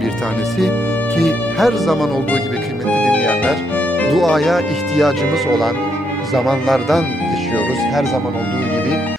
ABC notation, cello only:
X:1
M:4/4
L:1/8
Q:1/4=104
K:Gphr
V:1 name="Cello"
z2 G,2 z2 G,2 | z2 A,2 z2 A,2 | z2 C D E D C =B, | [K:Eb] D,4 E,4 |]